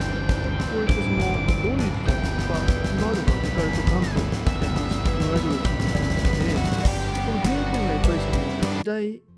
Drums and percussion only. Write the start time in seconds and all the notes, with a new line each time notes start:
0.00 snare
0.29 kick, snare, floor tom
0.44 floor tom
0.60 snare, floor tom
0.89 kick, snare, floor tom, mid tom
1.04 mid tom
1.20 snare, floor tom, mid tom
1.34 floor tom
1.48 kick, snare
1.64 floor tom
1.79 snare, floor tom
1.94 mid tom
2.08 kick, snare, floor tom
2.24 snare, floor tom
2.39 snare
2.54 snare
2.68 kick, snare, floor tom
2.84 snare, floor tom
2.98 snare, floor tom
3.14 snare
3.28 kick, snare, floor tom, mid tom
3.44 snare
3.58 snare
3.73 snare, floor tom
3.87 kick, snare
4.02 snare
4.17 snare, floor tom
4.32 snare, mid tom
4.47 kick, snare, floor tom
4.62 snare, floor tom
4.76 snare
4.91 snare
5.05 kick, snare, floor tom
5.20 snare, floor tom
5.36 snare, floor tom
5.51 snare
5.65 kick, snare, floor tom, mid tom
5.80 snare, mid tom
5.87 snare
5.95 snare, floor tom, mid tom
6.02 snare
6.10 snare, floor tom
6.17 snare
6.25 kick, snare
6.33 snare
6.41 snare, floor tom
6.48 snare
6.56 snare, floor tom
6.64 snare
6.72 snare, mid tom
6.78 snare
6.85 kick, crash
7.15 ride
7.45 snare, ride
7.74 ride
8.04 kick, ride
8.33 kick, ride
8.49 snare
8.63 snare, ride